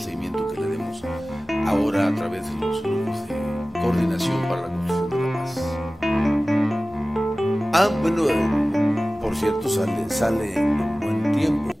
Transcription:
Already playing: F4
0.12 D2
0.34 A4
0.57 A2 G4
0.80 F4
1.03 E2 C4
1.25 D2
1.48 D2 E4
1.72 D4
1.94 A2 D4
2.17 F4
2.39 D2
2.62 A4
2.85 A2 G4
3.07 F4
3.30 D2 C4
3.75 F2 F4
3.98 E4
4.21 C3 E4
4.44 F4
4.66 F2
4.89 A4
5.11 C3 G4
5.34 F4
5.57 E2 C4
6.01 D2 E4
6.25 D4
6.47 A2 D4
6.71 F4
6.93 D2
7.16 A4
7.38 A2 G4
7.61 F4
7.84 D2 C4
8.29 D2 E4
8.52 D4
8.74 A2 D4
8.97 F4
9.20 D2
9.43 A4
9.65 A2 G4
9.87 F4
10.11 D2 C4
10.56 D2 D4
10.80 F4
11.02 A2 E4
11.25 D4
11.48 D2

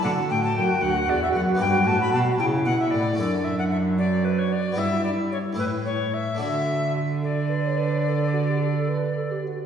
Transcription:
0.00 A3 D4 D5 F#5
0.04 D3 F#4
0.30 A2 G5
0.43 A5
0.55 F#2 G5
0.81 D2 F#5
1.07 E2 D5
1.23 E5
1.33 F#2 F#5
1.55 B3 D4 D5
1.59 G2 G5
1.86 A2 A5
2.01 B5
2.13 B2 A5
2.39 C#3 E4 G5
2.65 B2 F#5
2.80 E5
2.91 A2 D5
3.14 A3 F#4 A4
3.18 F#2 D4 D5
3.44 E5
3.58 F#5
3.71 E5
3.98 F#4 D5
4.25 B4
4.39 C#5
4.52 D5
4.72 G2 B3 E4 G4
4.77 G2 E5
4.93 E4 F#4
5.04 D5
5.10 D4 E4
5.32 C#5
5.53 A2 A3 E4 G4
5.57 A2 B4
5.85 C#5
6.14 E5
6.35 D3 A3 D4 F#4
6.39 D3 F#4 E5
7.21 A4 D5
7.49 B4
7.65 C#5
7.78 B4
8.06 A4 B4
8.34 F#4
8.49 G4
8.61 A4
8.89 B4
9.16 A4
9.31 G4
9.43 F#4

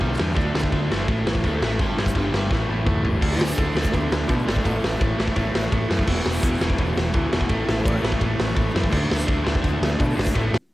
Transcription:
0.00 B1 G2 D3 G3, kick, crash
0.18 E2 G2 D3 G3, snare
0.35 D2 D3 A3 D4, kick, crash
0.55 D2 D3 A3 D4, snare
0.63 kick
0.72 D2 D3 A3 D4, kick, crash
0.91 G1 D3 A3 D4, snare
1.08 A1 A2 E3 A3, kick, crash
1.26 A1 A2 E3 A3, snare
1.35 kick
1.44 D2 A2 E3 A3, kick, crash
1.62 A1 A2 E3 A3, snare
1.79 G1 G2 D3 G3, kick, crash
1.98 G1 G2 D3 G3, snare
2.06 kick
2.15 G1 G2 D3 G3, kick, crash
2.33 G1 G2 D3 G3, snare
2.51 A1 A2 E3 A3, kick, snare
2.68 A1 A2 E3 A3
2.85 D2 A2 E3 A3, kick, mid tom
3.03 G1 A2 E3 A3, floor tom
3.22 D2 D3 A3 D4, kick, crash
3.39 D2, snare
3.58 D2 D3 A3 D4, kick, ride
3.75 D2 D3 A3 D4, snare
3.85 kick
3.94 D2 D3 A3 D4, kick, ride
4.12 D2, snare
4.28 B2 D3 A3 D4, kick, ride
4.46 G#1 D3 A3 D4, snare
4.56 kick
4.64 A1 A2 E3 A3, kick, ride
4.84 A1, snare
5.01 A1 A2 E3 A3, kick, ride
5.17 A1 A2 E3 A3, snare
5.28 kick
5.35 A1 A2 E3 A3, kick, ride
5.55 A1, snare
5.72 A1 A2 E3 A3, kick, ride
5.89 F#2 A2 E3 A3, snare
5.99 kick
6.07 E1 E2 B2 E3, kick, crash
6.26 E1, snare
6.42 E1 E2 B2 E3, kick, ride
6.60 E1 E2 B2 E3, snare
6.70 kick
6.78 E1 E2 B2 E3, kick, ride
6.97 E1, snare
7.14 D2 E2 B2 E3, kick, ride
7.32 E1 E2 B2 E3, snare
7.41 kick
7.49 A1 A2 E3 A3, kick, ride
7.69 A1, snare
7.84 A1 A2 E3 A3, kick, ride
8.01 A1 A2 E3 A3, snare
8.12 kick
8.19 A1 A2 E3 A3, kick, ride
8.40 A1, snare
8.55 A1 A2 E3 A3, kick, ride
8.73 F#2 A2 E3 A3, snare
8.84 kick
8.90 D2 D3 A3 D4, kick, crash
9.11 D2, snare
9.26 D2 D3 A3 D4, kick, ride
9.44 D2 D3 A3 D4, snare
9.55 kick
9.62 D2 D3 A3 D4, kick, ride
9.82 D2, snare
9.99 B2 D3 A3 D4, kick, ride
10.15 G#1 D3 A3 D4, snare
10.27 kick
10.34 A1 A2 E3 A3, kick, ride
10.53 A1, snare

